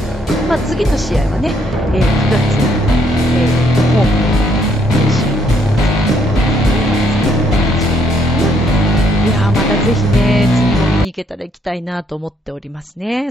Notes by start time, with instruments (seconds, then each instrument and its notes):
0.00 fingered electric bass C#1
0.27 fingered electric bass C#1, snare, closed hi-hat
0.56 fingered electric bass C#1, closed hi-hat
0.85 fingered electric bass C#1, kick, closed hi-hat
1.15 fingered electric bass G#1, kick, closed hi-hat
1.44 fingered electric bass C#1, snare
1.73 fingered electric bass C#1, mid tom
1.87 floor tom
2.01 fingered electric bass C#1, distorted electric guitar C#2 G#2 C#3, kick, closed hi-hat
2.31 closed hi-hat
2.59 fingered electric bass C#1, distorted electric guitar C#2 G#2, snare, closed hi-hat
2.88 fingered electric bass E1, distorted electric guitar E2 B2 E3, kick, closed hi-hat
3.06 snare
3.17 closed hi-hat
3.47 snare, closed hi-hat
3.75 snare, closed hi-hat
4.04 fingered electric bass G#1, distorted electric guitar G#2 D#3 G#3, kick, closed hi-hat
4.21 snare
4.33 kick, closed hi-hat
4.62 fingered electric bass C#1, distorted electric guitar C#2 G#2, closed hi-hat
4.90 fingered electric bass C#1, distorted electric guitar C#2 G#2 C#3, snare, closed hi-hat
5.20 fingered electric bass C#1, distorted electric guitar C#2 G#2, closed hi-hat
5.37 snare
5.49 fingered electric bass C#1, distorted electric guitar C#2 G#2, kick, closed hi-hat
5.78 fingered electric bass G#1, distorted electric guitar G#2 D#3 G#3, kick, closed hi-hat
6.06 fingered electric bass C#1, distorted electric guitar C#2 G#2, snare, closed hi-hat
6.36 fingered electric bass C#1, distorted electric guitar C#2 G#2 C#3, kick, closed hi-hat
6.53 snare
6.65 fingered electric bass C#1, distorted electric guitar C#2 G#2 C#3, kick, closed hi-hat
6.94 closed hi-hat
7.23 fingered electric bass C#1, distorted electric guitar C#2 G#2, snare, closed hi-hat
7.51 fingered electric bass E1, distorted electric guitar E2 B2 E3, kick, closed hi-hat
7.81 closed hi-hat
8.10 closed hi-hat
8.39 snare, closed hi-hat
8.68 fingered electric bass G#1, distorted electric guitar G#2 D#3 G#3, kick, closed hi-hat
8.85 snare
8.97 kick, closed hi-hat
9.26 fingered electric bass C#1, distorted electric guitar C#2 G#2, closed hi-hat
9.55 fingered electric bass C#1, distorted electric guitar C#2 G#2 C#3, snare, closed hi-hat
9.84 fingered electric bass C#1, distorted electric guitar C#2 G#2, closed hi-hat
10.02 snare
10.13 fingered electric bass B1, distorted electric guitar B2 F#3 B3, kick, closed hi-hat
10.42 snare, closed hi-hat
10.72 fingered electric bass G#1, distorted electric guitar G#2 D#3 G#3, snare
11.00 mid tom